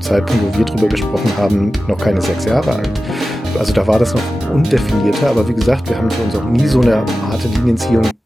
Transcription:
Already playing: fretless electric bass F2
0.04 tine electric piano C3 F3 A#3 D#4 G#4 D5, closed hi-hat
0.18 fretless electric bass F2
0.29 tine electric piano C3 F3 A#3 D#4 G#4 D#5, snare, closed hi-hat
0.52 fretless electric bass D#2, tine electric piano C3 F3 A#3 D#4 A#4 F5, closed hi-hat
0.78 fretless electric bass G#2, tine electric piano G5, closed hi-hat
0.89 tine electric piano C3 F3 A#3 D#4 G4, kick
1.00 tine electric piano C3 F3 A#3 D#4 G4, kick, closed hi-hat
1.16 fretless electric bass F3, snare
1.26 snare, closed hi-hat
1.40 muted fretless electric bass stroke
1.50 fretless electric bass F2, closed hi-hat
1.74 fretless electric bass F2, kick, closed hi-hat
1.97 tine electric piano C3 F3 A#3 D#4 G4 D5, closed hi-hat
2.12 fretless electric bass F2
2.23 snare, closed hi-hat
2.36 tine electric piano C3 F3 A#3 D#4 G4
2.47 fretless electric bass D#2, tine electric piano C5, closed hi-hat
2.61 snare
2.72 fretless electric bass G#2, tine electric piano D#5, closed hi-hat
2.84 kick
2.95 tine electric piano C3 F3 A#3 D#4 G#4, kick, closed hi-hat
3.08 tine electric piano C3 F3 A#3 D#4 G#4, fretless electric bass F3
3.20 snare, closed hi-hat
3.33 muted fretless electric bass stroke
3.44 fretless electric bass F2, tine electric piano D#5, snare, open hi-hat
3.68 fretless electric bass F2, kick, closed hi-hat
3.92 tine electric piano C3 F3 A#3 D#4 G#4 D5, closed hi-hat
4.05 fretless electric bass F2
4.16 tine electric piano C3 F3 A#3 D#4 A#4 F5, snare, closed hi-hat
4.40 fretless electric bass D#2, tine electric piano C3 F3 A#3 D#4 G#4, closed hi-hat
4.65 fretless electric bass G#2, closed hi-hat
4.77 tine electric piano C3 F3 A#3 D#4 G#4, kick
4.89 tine electric piano C3 F3 A#3 D#4 A#4, kick, snare, closed hi-hat
5.02 fretless electric bass F3
5.13 snare, closed hi-hat
5.26 muted fretless electric bass stroke, snare
5.37 fretless electric bass F2, closed hi-hat
5.61 fretless electric bass F2, kick, closed hi-hat
5.86 tine electric piano C3 F3 A#3 D#4 F4 A#4 C5 F5, closed hi-hat
5.99 fretless electric bass F2
6.10 snare, closed hi-hat
6.22 tine electric piano C3 F3 A#3 D#4 G#4
6.34 fretless electric bass D#2, closed hi-hat
6.58 fretless electric bass G#2, tine electric piano D#4 A#4 C5 D#5, closed hi-hat
6.71 kick
6.81 fretless electric bass G#2, tine electric piano C3 F3 A#3 D#4 G#4, kick, closed hi-hat
6.94 tine electric piano C3 F3 A#3 D#4 G#4
7.07 fretless electric bass G2, snare, closed hi-hat
7.31 fretless electric bass F2, open hi-hat
7.55 fretless electric bass F2, kick, closed hi-hat
7.78 tine electric piano C3 F3 A#3 D#4 G4 A#4 C5 D#5 G5, closed hi-hat
7.93 fretless electric bass F2
8.03 tine electric piano C3 F3 A#3 D#4 G#4, snare, closed hi-hat

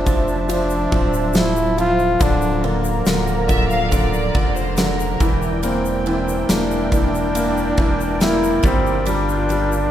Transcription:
Already playing: sub bass F1, grand piano F3, steel-string acoustic guitar F3 E4, analog synth pad F3 C5 E5 A5, flugelhorn D4
0.06 grand piano F3, steel-string acoustic guitar C4, kick, ride, shaker
0.28 shaker
0.49 grand piano F3, flugelhorn D4, ride, shaker
0.70 shaker
0.92 sub bass D1, grand piano F3, steel-string acoustic guitar C4, kick, ride
1.14 shaker
1.34 grand piano F3, flugelhorn E4, steel-string acoustic guitar A4, snare, ride, shaker
1.57 shaker
1.77 grand piano F3, steel-string acoustic guitar C4, flugelhorn F4, ride, shaker
1.99 shaker
2.19 sub bass D1, grand piano D3, steel-string acoustic guitar D4, flugelhorn D4, analog synth pad A#4 D5 A#5, kick, ride, shaker
2.42 shaker
2.62 grand piano D3, flugelhorn A#3, steel-string acoustic guitar F4, ride
2.84 shaker
3.06 sub bass D1, grand piano D3, steel-string acoustic guitar A#4, snare, ride, shaker
3.27 shaker
3.48 grand piano D3, steel-string acoustic guitar F4, violin section E5, kick, ride, shaker
3.69 violin section F5, shaker
3.90 grand piano D3, steel-string acoustic guitar A#4, violin section D5, kick, ride, shaker
4.14 shaker
4.35 sub bass F1, grand piano D3, steel-string acoustic guitar F4, kick, ride
4.55 violin section C5, shaker
4.77 grand piano D3, violin section A#4, steel-string acoustic guitar D5, snare, ride, shaker
5.00 shaker
5.20 sub bass E1, steel-string acoustic guitar E3, grand piano E3, analog synth pad E4 A#4 D5 G5, kick, ride, shaker
5.42 shaker
5.63 steel-string acoustic guitar E3, grand piano A#3, flugelhorn C4, ride, shaker
5.85 shaker
6.06 grand piano E3, flugelhorn C4, steel-string acoustic guitar D4, ride
6.28 shaker
6.49 sub bass E1, grand piano A#3, flugelhorn D4, steel-string acoustic guitar E4, snare, ride, shaker
6.71 shaker
6.92 grand piano E3, steel-string acoustic guitar D4, flugelhorn D4, kick, ride, shaker
7.15 shaker
7.35 grand piano A#3, steel-string acoustic guitar E4, ride, shaker
7.57 shaker
7.77 sub bass E1, grand piano E3, steel-string acoustic guitar D4, kick, ride
8.01 shaker
8.20 grand piano A#3, flugelhorn E4, steel-string acoustic guitar A#4, snare, ride, shaker
8.44 shaker
8.63 sub bass G1, steel-string acoustic guitar G3, grand piano G3, flugelhorn C4, analog synth pad F4, kick, ride, shaker
8.87 shaker
9.06 steel-string acoustic guitar G3, grand piano G3, flugelhorn D4, ride, shaker
9.29 shaker
9.49 grand piano G3, steel-string acoustic guitar D4, ride, shaker
9.72 shaker

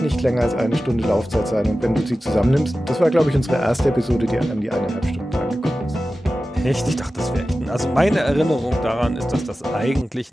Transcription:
0.11 fingered electric bass F2, clav A3 B3, clean electric guitar B3, kick, closed hi-hat
0.28 clav G2 D3, muted clean electric guitar stroke, closed hi-hat
0.41 fingered electric bass G2, clav F3 A3 B3, clean electric guitar B3 F4 A4 E5, kick, closed hi-hat
0.59 clean electric guitar B3, muted clean electric guitar stroke, closed hi-hat
0.72 clav G2 D3, clean electric guitar B3 F4 A4 D5, muted clean electric guitar stroke, snare
0.89 fingered electric bass D2, clean electric guitar G3, muted clean electric guitar stroke, closed hi-hat
1.02 fingered electric bass F1, clav F3 A3 B3, clean electric guitar F3 B3 F4 A4 E5, open hi-hat
1.20 fingered electric bass F#1, clav A3 B3, muted clean electric guitar stroke, closed hi-hat
1.32 fingered electric bass G1, clav F3 A3 B3, clean electric guitar G3 B3 F4 A4 D5, kick, closed hi-hat
1.65 clav G2 D3, clean electric guitar B3, kick, closed hi-hat
1.81 fingered electric bass B1, clav F3 A3 B3, muted clean electric guitar stroke, closed hi-hat
1.95 clean electric guitar B3, muted clean electric guitar stroke, snare
2.12 muted clean electric guitar stroke, muted fingered electric bass stroke, closed hi-hat
2.25 fingered electric bass D2, clav F3 A3 B3, clean electric guitar B3 F4 A4 D5, closed hi-hat
2.42 clean electric guitar A#3 B3 F4 A4 E5, kick, closed hi-hat
2.56 fingered electric bass F2, clav A3 B3, clean electric guitar B3, muted clean electric guitar stroke, closed hi-hat
2.73 clav G2 D3, muted clean electric guitar stroke, closed hi-hat
2.87 clav F3 A3 B3, clean electric guitar B3 F4 A4 E5, closed hi-hat
3.04 clean electric guitar B3, muted clean electric guitar stroke, closed hi-hat
3.17 clav G2 D3, clean electric guitar B3 F4 A4 D5, muted clean electric guitar stroke, snare
3.35 fingered electric bass G2, clean electric guitar G3, muted clean electric guitar stroke, kick, closed hi-hat
3.48 clav F3 A3 B3, clean electric guitar F3 B3 F4 A4 E5, open hi-hat
3.65 fingered electric bass F#1, clav A3 B3, muted clean electric guitar stroke, snare, closed hi-hat
3.79 fingered electric bass G1, clav F3 A3 B3, clean electric guitar G3 A#3 E4 G#4 C#5, kick, closed hi-hat
3.91 clean electric guitar B3 F4 A4 D5
4.10 clav G2 D3, clean electric guitar B3, kick, closed hi-hat
4.27 fingered electric bass B1, clav F3 A3 B3, muted clean electric guitar stroke, closed hi-hat
4.41 clean electric guitar B3, muted clean electric guitar stroke, snare
4.57 muted clean electric guitar stroke, muted fingered electric bass stroke
4.71 fingered electric bass G1, clav F3 A3 B3, clean electric guitar B3 F4 A4 D5, snare, closed hi-hat
4.89 clean electric guitar A#3 B3 F4 A4 E5, closed hi-hat
5.02 fingered electric bass F2, clav A3 B3, clean electric guitar B3, muted clean electric guitar stroke, kick, closed hi-hat
5.19 clav G2 D3, muted clean electric guitar stroke
5.33 fingered electric bass G2, clav F3 A3 B3, clean electric guitar B3 F4 A4 E5, kick, closed hi-hat
5.50 clean electric guitar B3, muted clean electric guitar stroke, closed hi-hat
5.63 clav A3 B3, clean electric guitar B3 F4 A4 D5, muted clean electric guitar stroke, snare
5.81 fingered electric bass D2, clav G2 D3, clean electric guitar G3, muted clean electric guitar stroke
5.94 fingered electric bass F1, clean electric guitar F3 B3 F4 A4 E5, clav A3 B3, open hi-hat
6.12 fingered electric bass F#1, muted clean electric guitar stroke, snare, closed hi-hat
6.25 fingered electric bass G1, clav F3 A3 B3, clean electric guitar G3 B3 F4 A4 D5, kick, closed hi-hat
6.43 closed hi-hat
6.56 clav G2 D3, clean electric guitar B3, kick, closed hi-hat
6.73 fingered electric bass A#1, clav F3 A3 B3, muted clean electric guitar stroke, closed hi-hat
6.87 clean electric guitar B3, muted clean electric guitar stroke, snare
7.04 muted fingered electric bass stroke, muted clean electric guitar stroke, closed hi-hat
7.18 fingered electric bass B1, clav F3 A3 B3, clean electric guitar B3 F4 A4 D5, closed hi-hat
7.35 clean electric guitar A#3 B3 F4 A4 E5, kick, closed hi-hat
7.48 fingered electric bass D2, clav A3 B3, clean electric guitar B3, muted clean electric guitar stroke, kick, closed hi-hat
7.66 clav G2 D3, muted clean electric guitar stroke, closed hi-hat
7.79 fingered electric bass F2, clav F3 A3 B3, clean electric guitar B3 F4 A4 E5, closed hi-hat
7.96 fingered electric bass D2, clean electric guitar A#3, muted clean electric guitar stroke, closed hi-hat
8.09 clav G2 D3, clean electric guitar B3 F4 A4 D5, muted clean electric guitar stroke, snare
8.27 fingered electric bass G2, clean electric guitar B3, muted clean electric guitar stroke, kick, closed hi-hat
8.40 clav F3 A3 B3, clean electric guitar G3 B3 F4 A4 E5, open hi-hat
8.58 fingered electric bass F#1, clav A3 B3, muted clean electric guitar stroke, snare, closed hi-hat
8.71 fingered electric bass G1, clav F3 A3 B3, clean electric guitar G3 B3 F4 A4 D5, kick, closed hi-hat
8.90 closed hi-hat
9.02 clav G2 D3, clean electric guitar B3, kick, closed hi-hat
9.19 fingered electric bass B1, clav F3 A3 B3, muted clean electric guitar stroke, closed hi-hat
9.33 clean electric guitar B3, muted clean electric guitar stroke, snare
9.51 muted fingered electric bass stroke, muted clean electric guitar stroke, closed hi-hat
9.64 fingered electric bass G1, clav F3 A3 B3, clean electric guitar B3 F4 A4 D5, snare, closed hi-hat
9.81 clean electric guitar A#3 B3 F4 A4 E5, closed hi-hat
9.94 fingered electric bass F2, clav A3 B3, clean electric guitar B3, muted clean electric guitar stroke, kick, closed hi-hat

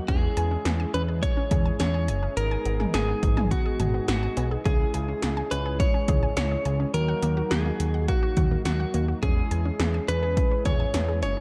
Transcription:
0.08 analog synth bass E2, analog polysynth G#3 C#4 E4 G#4, synth arpeggio sound C#4, clean electric guitar G#4, kick, closed hi-hat
0.37 analog synth bass E2, synth arpeggio sound G#5, closed hi-hat
0.51 synth arpeggio sound C#4
0.65 analog synth bass E2, snare, closed hi-hat
0.80 synth arpeggio sound G#5
0.94 analog synth bass E2, synth arpeggio sound C#4, clean electric guitar B4, closed hi-hat
1.08 synth arpeggio sound G#4
1.23 clean electric guitar C#5, kick, closed hi-hat
1.37 synth arpeggio sound C#4
1.51 analog synth bass E2, synth arpeggio sound G#4, kick, closed hi-hat, mid tom
1.66 synth arpeggio sound G#5
1.80 analog synth bass E2, synth arpeggio sound C#4, clean electric guitar C#5, snare, closed hi-hat
1.94 synth arpeggio sound G#4
2.08 analog synth bass F#1, synth arpeggio sound G#5, closed hi-hat
2.23 synth arpeggio sound C#4
2.37 analog synth bass G#1, analog polysynth G#3 B3 D#4 G#4, clean electric guitar A#4, closed hi-hat
2.51 synth arpeggio sound G#5
2.65 analog synth bass G#1, synth arpeggio sound B3, closed hi-hat
2.80 synth arpeggio sound G#4, mid tom
2.94 analog synth bass G#1, clean electric guitar G#4, synth arpeggio sound G#5, snare, closed hi-hat
3.08 synth arpeggio sound B3
3.23 analog synth bass G#1, kick, closed hi-hat
3.37 synth arpeggio sound G#5, mid tom
3.51 synth arpeggio sound B3, clean electric guitar F#4, kick, closed hi-hat
3.66 synth arpeggio sound G#4
3.80 analog synth bass G#1, synth arpeggio sound G#5, closed hi-hat, mid tom
3.94 synth arpeggio sound B3
4.08 analog synth bass G#1, clean electric guitar F#4, snare, closed hi-hat
4.23 synth arpeggio sound G#5
4.37 analog synth bass B1, synth arpeggio sound B3, closed hi-hat, cowbell
4.51 synth arpeggio sound G#4
4.65 analog synth bass C#2, analog polysynth G#3 C#4 E4 G#4, synth arpeggio sound C#4, clean electric guitar G#4, kick, closed hi-hat
4.94 analog synth bass C#2, synth arpeggio sound G#5, closed hi-hat
5.08 synth arpeggio sound C#4
5.22 analog synth bass C#2, snare, closed hi-hat
5.37 synth arpeggio sound G#5
5.51 analog synth bass C#2, synth arpeggio sound C#4, clean electric guitar B4, closed hi-hat
5.66 synth arpeggio sound G#4
5.80 clean electric guitar C#5, kick, closed hi-hat
5.94 synth arpeggio sound C#4
6.08 analog synth bass C#2, synth arpeggio sound G#4, kick, closed hi-hat, mid tom
6.23 synth arpeggio sound G#5
6.37 analog synth bass C#2, synth arpeggio sound C#4, clean electric guitar C#5, snare, closed hi-hat
6.51 synth arpeggio sound G#4
6.65 analog synth bass C#2, synth arpeggio sound G#5, closed hi-hat
6.80 synth arpeggio sound C#4
6.94 analog synth bass D#2, analog polysynth F#3 A#3 D#4 F#4, clean electric guitar A#4, closed hi-hat
7.08 synth arpeggio sound F#5
7.23 analog synth bass D#2, synth arpeggio sound A#3, closed hi-hat
7.37 synth arpeggio sound F#4
7.51 analog synth bass D#2, clean electric guitar G#4, synth arpeggio sound F#5, snare, closed hi-hat
7.66 synth arpeggio sound A#3
7.80 analog synth bass D#2, closed hi-hat
7.94 synth arpeggio sound F#5
8.08 synth arpeggio sound A#3, clean electric guitar F#4, kick, closed hi-hat
8.23 synth arpeggio sound F#4
8.37 analog synth bass D#2, synth arpeggio sound F#5, kick, closed hi-hat, mid tom
8.51 synth arpeggio sound A#3
8.65 analog synth bass D#2, clean electric guitar F#4, snare, closed hi-hat
8.80 synth arpeggio sound F#5
8.94 analog synth bass D#2, synth arpeggio sound A#3, closed hi-hat
9.08 synth arpeggio sound F#4
9.23 analog synth bass E2, analog polysynth G#3 C#4 E4 G#4, synth arpeggio sound C#4, clean electric guitar G#4, kick, closed hi-hat
9.51 analog synth bass E2, synth arpeggio sound G#5, closed hi-hat
9.65 synth arpeggio sound C#4
9.80 analog synth bass E2, snare, closed hi-hat
9.94 synth arpeggio sound G#5
10.08 analog synth bass E2, synth arpeggio sound C#4, clean electric guitar B4, closed hi-hat
10.23 synth arpeggio sound G#4
10.37 kick, closed hi-hat
10.51 synth arpeggio sound C#4
10.65 analog synth bass E2, synth arpeggio sound G#4, clean electric guitar C#5, kick, closed hi-hat, mid tom
10.80 synth arpeggio sound G#5
10.94 analog synth bass E2, synth arpeggio sound C#4, snare, closed hi-hat
11.08 synth arpeggio sound G#4
11.23 analog synth bass F#1, clean electric guitar C#5, synth arpeggio sound G#5, closed hi-hat
11.37 synth arpeggio sound C#4

